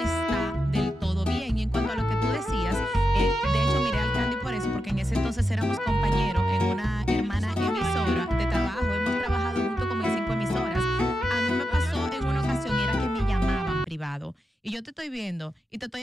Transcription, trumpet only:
Already playing: E4
1.74 G4
1.85 B4
1.96 A4
2.34 G4
2.45 A4
2.74 B4
2.94 A#4
3.44 C#5
3.94 B4
4.45 F#4
5.67 G4
5.77 B4
5.87 A#4
6.33 A#4
7.59 F#4
7.68 A4
7.78 G4
8.04 F#4
8.27 E4
8.53 E4
8.76 B4
9.26 G4
9.52 G4
9.76 F#4
10.03 E4
10.52 E4
10.74 F#4
11.00 A4
11.22 B4
11.50 B4
11.72 B4
11.97 A4
12.19 G4
12.46 E4
12.69 B4
12.98 A4
13.19 G4
13.67 F#4

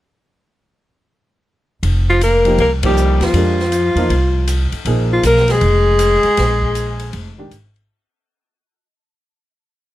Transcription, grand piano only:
2.45 F3 A#3 D#4 G4
2.83 F3 A#3 D#4 G4
3.35 G#3 D4 G4 A#4
3.97 F3 A#3 D#4 F4
4.86 F3 A#3 D#4 G#4
7.38 D#3 G#3 D4 G4

